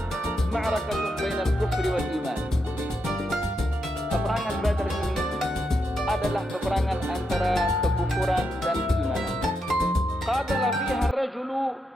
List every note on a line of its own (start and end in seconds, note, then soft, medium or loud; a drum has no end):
0.00 0.36 F3 soft
0.00 0.10 A#3 soft
0.00 0.11 D4 soft
0.00 0.11 A4 medium
0.00 0.10 D5 medium
0.00 0.11 F5 medium
0.00 0.14 F5 medium
0.00 0.11 A#5 medium
0.11 0.22 A4 soft
0.11 0.23 D5 soft
0.11 0.64 D5 medium
0.11 0.24 F5 soft
0.11 0.24 A#5 soft
0.11 pandeiro medium
0.11 shaker medium
0.24 0.36 F2 medium
0.24 0.47 A#3 medium
0.24 0.47 D4 medium
0.24 0.34 A4 medium
0.24 0.47 A4 medium
0.24 0.34 D5 medium
0.24 0.34 F5 medium
0.24 0.34 A#5 medium
0.24 pandeiro medium
0.24 shaker medium
0.24 surdo soft
0.38 0.77 F2 medium
0.38 0.89 F3 soft
0.38 pandeiro medium
0.38 shaker medium
0.38 surdo medium
0.51 0.61 A#3 medium
0.51 0.61 D4 medium
0.51 0.62 A4 medium
0.51 0.65 D5 soft
0.51 0.65 F5 soft
0.51 0.65 A#5 soft
0.51 pandeiro soft
0.51 shaker soft
0.63 0.82 A#3 soft
0.63 0.82 D4 soft
0.63 0.77 A4 medium
0.63 0.82 A4 medium
0.63 0.91 D5 medium
0.63 0.78 D5 medium
0.63 0.78 F5 medium
0.63 pandeiro medium
0.63 shaker medium
0.68 0.76 A#5 medium
0.76 0.89 D2 medium
0.76 0.91 D5 soft
0.76 0.91 F5 soft
0.76 0.90 A#5 soft
0.76 pandeiro medium
0.76 shaker medium
0.76 surdo soft
0.91 1.26 D#2 medium
0.91 1.43 D#3 soft
0.91 1.08 A#3 medium
0.91 1.16 F4 medium
0.91 1.08 F4 soft
0.91 1.08 G4 medium
0.91 1.17 G4 medium
0.91 1.16 D#5 medium
0.91 1.18 D#5 medium
0.91 1.19 F5 medium
0.91 pandeiro medium
0.91 shaker medium
0.91 surdo soft
1.05 pandeiro soft
1.05 shaker soft
1.17 1.27 A#3 medium
1.17 1.29 F4 soft
1.17 1.27 F4 soft
1.17 1.30 G4 soft
1.17 1.27 G4 medium
1.17 1.30 D#5 soft
1.17 1.31 F5 soft
1.17 1.68 G5 loud
1.17 pandeiro medium
1.17 shaker medium
1.17 surdo soft
1.29 1.42 D#3 medium
1.29 1.40 A#3 medium
1.29 1.40 F4 medium
1.29 1.41 F4 medium
1.29 1.40 G4 medium
1.29 1.41 G4 medium
1.29 1.41 D#5 medium
1.29 1.41 F5 medium
1.29 pandeiro medium
1.29 shaker medium
1.29 surdo soft
1.45 1.90 A#1 medium
1.45 1.96 A#2 medium
1.45 1.94 A#3 soft
1.45 1.95 F4 soft
1.45 1.95 G4 medium
1.45 pandeiro medium
1.45 shaker medium
1.45 surdo loud
1.58 1.84 G4 soft
1.58 1.83 D#5 soft
1.58 1.82 F5 soft
1.58 pandeiro soft
1.58 shaker soft
1.71 2.74 F#5 medium
1.71 pandeiro medium
1.83 1.97 G4 soft
1.83 1.97 D#5 soft
1.83 1.96 F5 soft
1.83 pandeiro medium
1.83 shaker medium
1.83 surdo soft
1.97 2.21 D2 medium
1.97 2.49 D3 soft
1.97 2.34 C4 soft
1.97 2.22 D4 medium
1.97 2.35 F#4 medium
1.97 2.35 A4 medium
1.97 2.23 C5 medium
1.97 2.23 D5 medium
1.97 2.24 F#5 medium
1.97 pandeiro medium
1.97 shaker medium
1.97 surdo medium
2.13 pandeiro soft
2.13 shaker soft
2.23 2.34 D4 soft
2.23 2.35 C5 soft
2.23 2.34 D5 soft
2.23 2.36 F#5 medium
2.23 pandeiro medium
2.23 shaker medium
2.36 2.49 A1 medium
2.36 2.60 C4 medium
2.36 2.46 D4 medium
2.36 2.60 F#4 medium
2.36 2.60 A4 medium
2.36 2.46 C5 medium
2.36 2.46 D5 medium
2.36 2.47 F#5 medium
2.36 pandeiro medium
2.36 shaker medium
2.36 surdo soft
2.51 2.74 A1 medium
2.51 3.02 A2 soft
2.51 pandeiro medium
2.51 shaker medium
2.51 surdo medium
2.64 2.74 C4 medium
2.64 2.75 F#4 medium
2.64 2.75 A4 medium
2.64 2.77 C5 soft
2.64 2.78 D5 soft
2.64 2.77 F#5 soft
2.64 pandeiro soft
2.64 shaker soft
2.77 2.96 C4 soft
2.77 2.90 D4 medium
2.77 2.96 F#4 soft
2.77 2.96 A4 medium
2.77 2.90 C5 medium
2.77 2.90 D5 medium
2.77 2.89 F#5 medium
2.77 pandeiro medium
2.77 shaker medium
2.90 3.02 A1 medium
2.90 3.04 C5 soft
2.90 3.04 D5 soft
2.90 3.03 F#5 soft
2.90 pandeiro medium
2.90 shaker medium
2.90 surdo soft
3.04 3.38 G1 medium
3.04 3.56 G3 medium
3.04 3.13 D4 soft
3.04 3.13 F4 soft
3.04 3.28 G4 medium
3.04 3.29 A#4 medium
3.04 3.14 A#4 medium
3.04 3.30 D5 medium
3.04 3.30 F5 medium
3.04 pandeiro medium
3.04 shaker medium
3.04 surdo medium
3.18 3.27 D4 medium
3.18 3.28 F4 medium
3.18 3.28 A#4 medium
3.18 pandeiro soft
3.18 shaker soft
3.29 3.47 D4 medium
3.29 3.47 F4 medium
3.29 3.40 G4 soft
3.29 3.41 A#4 soft
3.29 3.47 A#4 medium
3.29 3.41 D5 medium
3.29 3.41 F5 medium
3.29 3.86 F5 medium
3.29 pandeiro medium
3.29 shaker medium
3.41 3.55 G2 medium
3.41 3.52 G4 medium
3.41 3.52 A#4 medium
3.41 3.52 D5 medium
3.41 3.53 F5 medium
3.41 pandeiro medium
3.41 shaker medium
3.41 surdo soft
3.57 4.03 D2 medium
3.57 4.09 D3 soft
3.57 4.07 D4 soft
3.57 4.07 F4 soft
3.57 4.07 A#4 medium
3.57 pandeiro medium
3.57 shaker medium
3.57 surdo medium
3.71 3.96 A#4 soft
3.71 3.95 D5 soft
3.71 3.94 F5 soft
3.71 pandeiro soft
3.71 shaker soft
3.83 4.36 E5 medium
3.83 pandeiro medium
3.83 shaker medium
3.95 4.10 A#4 soft
3.95 4.09 D5 soft
3.95 4.09 F5 soft
3.95 pandeiro medium
3.95 shaker medium
3.95 surdo soft
4.10 4.34 A1 medium
4.10 4.62 A2 soft
4.10 4.36 G3 soft
4.10 4.37 C#4 medium
4.10 4.37 E4 soft
4.10 4.35 G4 medium
4.10 4.36 A4 medium
4.10 4.36 C#5 medium
4.10 4.37 G5 medium
4.10 pandeiro medium
4.10 shaker medium
4.10 surdo medium
4.25 pandeiro soft
4.25 shaker soft
4.36 4.48 G4 soft
4.36 4.48 A4 soft
4.36 4.86 C#5 medium
4.36 4.48 C#5 soft
4.36 4.49 G5 medium
4.36 pandeiro medium
4.49 4.61 E2 medium
4.49 4.73 G3 medium
4.49 4.73 C#4 medium
4.49 4.73 E4 medium
4.49 4.59 G4 medium
4.49 4.59 A4 medium
4.49 4.59 C#5 medium
4.49 4.60 G5 medium
4.49 pandeiro medium
4.49 shaker medium
4.49 surdo soft
4.63 5.04 E2 medium
4.63 5.14 E3 soft
4.63 pandeiro medium
4.63 shaker medium
4.63 surdo medium
4.77 4.87 G3 medium
4.77 4.87 C#4 medium
4.77 4.87 E4 medium
4.77 4.88 A4 soft
4.77 4.88 C#5 soft
4.77 4.89 G5 soft
4.77 pandeiro soft
4.77 shaker soft
4.88 5.08 G3 soft
4.88 5.08 C#4 medium
4.88 5.02 G4 medium
4.88 5.02 A4 medium
4.88 5.01 C#5 medium
4.88 5.15 C#5 medium
4.88 5.00 G5 medium
4.88 pandeiro medium
4.88 shaker medium
4.92 5.08 E4 medium
5.01 5.14 C#2 medium
5.01 5.16 A4 soft
5.01 5.16 C#5 soft
5.01 5.15 G5 soft
5.01 pandeiro medium
5.01 shaker medium
5.01 surdo soft
5.16 5.51 D2 medium
5.16 5.68 D3 soft
5.16 5.27 A3 soft
5.16 5.27 C4 soft
5.16 5.40 D4 medium
5.16 5.27 F#4 medium
5.16 5.41 C5 medium
5.16 5.44 D5 medium
5.16 5.41 D5 medium
5.16 5.42 F#5 medium
5.16 pandeiro medium
5.16 shaker medium
5.16 surdo medium
5.31 5.40 A3 medium
5.31 5.40 C4 medium
5.31 5.40 F#4 medium
5.31 pandeiro soft
5.31 shaker soft
5.41 5.59 A3 soft
5.41 5.59 C4 medium
5.41 5.53 D4 soft
5.41 5.59 F#4 medium
5.41 5.54 C5 soft
5.41 5.55 D5 soft
5.41 5.97 F#5 loud
5.41 5.55 F#5 soft
5.41 pandeiro medium
5.41 shaker medium
5.41 surdo soft
5.55 5.68 D3 medium
5.55 5.65 D4 medium
5.55 5.66 C5 medium
5.55 5.66 D5 medium
5.55 5.66 F#5 medium
5.55 pandeiro medium
5.55 shaker medium
5.55 surdo soft
5.70 6.15 A1 medium
5.70 6.21 A2 soft
5.70 6.05 A3 soft
5.70 6.05 C4 medium
5.70 6.05 F#4 medium
5.70 pandeiro medium
5.70 shaker medium
5.70 surdo medium
5.82 6.08 C5 soft
5.82 6.07 D5 soft
5.82 6.06 F#5 soft
5.82 pandeiro soft
5.82 shaker soft
5.96 6.99 D5 medium
5.96 pandeiro medium
6.07 6.22 C5 soft
6.07 6.22 D5 soft
6.07 6.21 F#5 soft
6.07 pandeiro medium
6.07 shaker medium
6.07 surdo soft
6.22 6.46 A1 medium
6.22 6.74 D3 medium
6.22 6.48 A3 medium
6.22 6.49 C4 soft
6.22 6.48 D4 medium
6.22 6.49 F#4 medium
6.22 6.49 C5 medium
6.22 6.49 D5 medium
6.22 6.49 F#5 medium
6.22 pandeiro medium
6.22 shaker medium
6.22 surdo medium
6.38 pandeiro soft
6.38 shaker soft
6.50 6.60 D4 soft
6.50 6.60 C5 soft
6.50 6.60 D5 medium
6.50 6.61 F#5 medium
6.50 pandeiro medium
6.61 6.74 A1 medium
6.61 6.85 A3 medium
6.61 6.85 C4 medium
6.61 6.71 D4 medium
6.61 6.85 F#4 medium
6.61 6.72 C5 medium
6.61 6.72 D5 medium
6.61 6.72 F#5 medium
6.61 pandeiro medium
6.61 shaker medium
6.61 surdo soft
6.76 7.00 A1 medium
6.76 7.27 A2 soft
6.76 pandeiro medium
6.76 shaker medium
6.76 surdo medium
6.90 6.99 A3 medium
6.90 6.99 C4 medium
6.90 7.00 F#4 medium
6.90 7.02 C5 soft
6.90 7.02 D5 soft
6.90 7.03 F#5 soft
6.90 pandeiro soft
6.90 shaker soft
7.02 7.27 A3 soft
7.02 7.28 C4 soft
7.02 7.15 D4 medium
7.02 7.28 F#4 soft
7.02 7.15 C5 medium
7.02 7.14 D5 medium
7.02 7.13 F#5 medium
7.02 pandeiro medium
7.02 shaker medium
7.14 7.28 A1 medium
7.14 7.29 C5 soft
7.14 7.28 D5 soft
7.14 7.28 F#5 soft
7.14 pandeiro medium
7.14 shaker medium
7.14 surdo soft
7.30 7.64 G1 medium
7.30 7.80 G3 soft
7.30 7.38 D4 soft
7.30 7.38 F4 soft
7.30 7.53 G4 medium
7.30 7.54 A#4 medium
7.30 7.38 A#4 medium
7.30 7.55 D5 medium
7.30 7.56 F5 medium
7.30 7.56 G5 medium
7.30 pandeiro medium
7.30 shaker medium
7.30 surdo medium
7.44 7.53 D4 medium
7.44 7.53 F4 medium
7.44 7.53 A#4 medium
7.44 pandeiro soft
7.44 shaker soft
7.55 7.64 D4 medium
7.55 7.64 F4 medium
7.55 7.66 G4 soft
7.55 7.66 A#4 soft
7.55 7.64 A#4 medium
7.55 7.67 D5 soft
7.55 7.67 F5 medium
7.55 8.06 A5 medium
7.55 pandeiro medium
7.55 shaker medium
7.55 surdo soft
7.67 7.81 G2 medium
7.67 7.78 D4 medium
7.67 7.78 F4 medium
7.67 7.78 G4 medium
7.67 7.78 A#4 medium
7.67 7.78 D5 medium
7.67 7.78 F5 medium
7.67 pandeiro medium
7.67 shaker medium
7.67 surdo soft
7.82 8.29 A#1 medium
7.82 8.33 D3 medium
7.82 8.32 D4 soft
7.82 8.32 F4 soft
7.82 8.32 A#4 medium
7.82 pandeiro medium
7.82 shaker medium
7.82 surdo loud
7.96 8.22 A#4 soft
7.96 8.21 D5 soft
7.96 8.20 F5 soft
7.96 pandeiro soft
7.96 shaker soft
8.09 8.60 G5 medium
8.09 pandeiro medium
8.21 8.35 A#4 soft
8.21 8.35 D5 soft
8.21 8.34 F5 soft
8.21 pandeiro medium
8.21 shaker medium
8.21 surdo soft
8.35 8.59 C2 medium
8.35 8.87 C3 soft
8.35 8.72 G3 soft
8.35 8.72 A#3 medium
8.35 8.60 E4 medium
8.35 8.72 E4 medium
8.35 8.61 A#4 medium
8.35 8.61 C5 medium
8.35 8.62 E5 medium
8.35 pandeiro medium
8.35 shaker medium
8.35 surdo medium
8.51 pandeiro soft
8.51 shaker soft
8.61 8.74 E4 soft
8.61 8.74 A#4 soft
8.61 8.74 C5 medium
8.61 9.15 E5 medium
8.61 8.75 E5 soft
8.61 pandeiro medium
8.61 shaker medium
8.73 8.87 G2 medium
8.73 8.97 G3 medium
8.73 8.97 A#3 medium
8.73 8.97 E4 medium
8.73 8.85 E4 medium
8.73 8.85 A#4 medium
8.73 8.85 C5 medium
8.73 8.85 E5 medium
8.73 pandeiro medium
8.73 shaker medium
8.73 surdo soft
8.88 9.39 G2 soft
8.88 9.28 G2 medium
8.88 pandeiro medium
8.88 shaker medium
8.88 surdo medium
9.02 9.11 G3 medium
9.02 9.12 A#3 medium
9.02 9.12 E4 medium
9.02 9.13 A#4 soft
9.02 9.14 C5 soft
9.02 9.15 E5 soft
9.02 pandeiro soft
9.02 shaker soft
9.14 9.39 G3 medium
9.14 9.40 A#3 medium
9.14 9.27 E4 medium
9.14 9.40 E4 medium
9.14 9.27 A#4 medium
9.14 9.27 C5 medium
9.14 9.26 E5 medium
9.14 9.41 E5 medium
9.14 pandeiro medium
9.14 shaker medium
9.27 9.39 C2 medium
9.27 9.41 A#4 soft
9.27 9.41 C5 soft
9.27 9.40 E5 soft
9.27 pandeiro medium
9.27 shaker medium
9.27 surdo soft
9.41 9.76 F2 medium
9.41 9.92 F3 medium
9.41 9.58 C4 soft
9.41 9.58 D#4 soft
9.41 9.65 F4 medium
9.41 9.66 A4 medium
9.41 9.58 A4 medium
9.41 9.67 C5 medium
9.41 9.67 D#5 medium
9.41 9.49 A5 loud
9.41 pandeiro medium
9.41 shaker medium
9.41 surdo medium
9.56 pandeiro soft
9.56 shaker soft
9.62 9.69 D6 medium
9.66 9.77 C4 medium
9.66 9.78 D#4 medium
9.66 9.78 F4 soft
9.66 9.78 A4 soft
9.66 9.78 A4 medium
9.66 9.79 C5 soft
9.66 9.79 D#5 medium
9.66 10.19 C6 loud
9.66 pandeiro medium
9.66 shaker medium
9.66 surdo soft
9.79 9.92 F3 medium
9.79 9.90 C4 medium
9.79 9.91 D#4 medium
9.79 9.90 F4 medium
9.79 9.90 A4 medium
9.79 9.91 A4 medium
9.79 9.90 C5 medium
9.79 9.90 D#5 medium
9.79 pandeiro medium
9.79 shaker medium
9.79 surdo soft
9.95 10.40 F#2 medium
9.95 10.46 C3 soft
9.95 10.30 C4 medium
9.95 10.30 D#4 medium
9.95 10.30 A4 medium
9.95 pandeiro medium
9.95 shaker medium
9.95 surdo medium
10.08 10.34 A4 soft
10.08 10.33 C5 soft
10.08 10.32 D#5 soft
10.08 pandeiro soft
10.08 shaker soft
10.21 10.47 A#5 medium
10.21 pandeiro medium
10.33 10.47 A4 soft
10.33 10.47 C5 soft
10.33 10.46 D#5 medium
10.33 pandeiro medium
10.33 shaker medium
10.33 surdo soft
10.48 10.99 G2 medium
10.48 10.71 G2 medium
10.48 10.73 G3 medium
10.48 10.73 A#3 medium
10.48 10.73 D4 medium
10.48 10.74 D4 medium
10.48 10.73 A#4 medium
10.48 10.73 D5 medium
10.48 10.74 G5 medium
10.48 10.72 A5 medium
10.48 pandeiro medium
10.48 shaker medium
10.48 surdo medium
10.62 pandeiro soft
10.62 shaker soft
10.72 10.85 D4 soft
10.72 10.85 A#4 medium
10.72 10.86 D5 medium
10.72 11.11 G5 medium
10.72 10.86 G5 medium
10.72 pandeiro soft
10.86 10.99 D2 medium
10.86 11.11 G3 medium
10.86 11.11 A#3 medium
10.86 10.96 D4 medium
10.86 11.11 D4 medium
10.86 10.96 A#4 medium
10.86 10.96 D5 medium
10.86 10.97 G5 medium
10.86 pandeiro medium
10.86 shaker medium
10.86 surdo soft
11.01 11.11 D2 medium
11.01 11.11 D3 medium
11.01 pandeiro medium
11.01 shaker medium
11.01 surdo medium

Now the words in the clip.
ma'rakatun bainal kufri wal iman. Peperangan Badar ini adalah peperangan antara kekufuran dan keimanan. Qatala fiha ar-rajulu